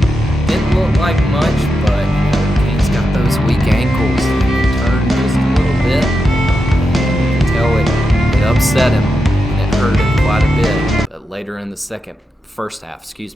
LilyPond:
<<
  \new Staff \with { instrumentName = "Cello" } { \time 4/4 \key d \minor \tempo 4 = 130 r4 \tuplet 3/2 { g8 d8 g8 g8 d8 g8 g8 d8 g8 } | d2 r4 g8 a8 | c'8 d'8 g'8 g'4 r8 g8 a8 | c'8 d'8 g'8 a'4 r8 c''4 |
g'8 f'8 g'8 f'8 c'8 d'8 r4 | r4. a'8 c''8 a'8 g'8 f'8 | }
  \new Staff \with { instrumentName = "Distorted electric guitar" } { \clef bass \time 4/4 \key d \minor <d, a, d>4 <d, a, d>8 <d, a, d>8 <d, a, d>4 <d, a, d>8 <d, a, d>8 | <g, d g>4 <g, d g>8 <g, d g>8 <g, d g>4 <g, d g>8 <g, d g>8 | <c g c'>4 <c g c'>8 <c g c'>8 <c g c'>4 <c g c'>8 <c g c'>8 | <f, c f>4 <f, c f>8 <f, c f>8 <f, c f>4 <f, c f>8 <f, c f>8 |
<d, a, d>4 <d, a, d>8 <d, a, d>8 <d, a, d>4 <d, a, d>8 <d, a, d>8 | <g, d g>4 <g, d g>8 <g, d g>8 <d, a, d>4 <d, a, d>8 <d, a, d>8 | }
  \new Staff \with { instrumentName = "Fingered electric bass" } { \clef bass \time 4/4 \key d \minor d,,8 d,,8 d,,8 d,,8 d,,8 c,8 d,,8 d,,8 | g,,8 g,,8 g,,8 g,,8 f,,8 g,,8 d,8 g,,8 | c,8 c,8 c,8 c,8 c,8 bes,,8 c,8 c,8 | f,,8 f,,8 f,,8 f,,8 d,,8 f,,8 c,8 c,8 |
d,,8 d,,8 d,,8 d,,8 d,,8 c,8 d,,8 f,,8 | g,,8 g,,8 g,,8 c,8 d,,8 d,,8 a,,8 d,,8 | }
  \new DrumStaff \with { instrumentName = "Drums" } \drummode { \time 4/4 <hho bd>4 <hho sn>8 bd8 <hho bd>8 bd8 <hho sn>4 | <hho bd>4 <hho sn>8 bd8 <bd sn>16 sn8 tommh16 toml8 tomfh16 tomfh16 | <hho bd>4 <hho sn>8 bd8 <hho bd>16 sn16 bd8 <hho sn>4 | <hho bd>4 <hho sn>8 bd8 <hho bd>8 bd8 <hho sn>4 |
<hho bd>4 <hho sn>8 bd8 <hho bd>8 bd8 <hho sn>4 | <hho bd>4 <hho sn>8 bd8 <hho bd>8 bd8 <hho sn>8 sn16 sn16 | }
>>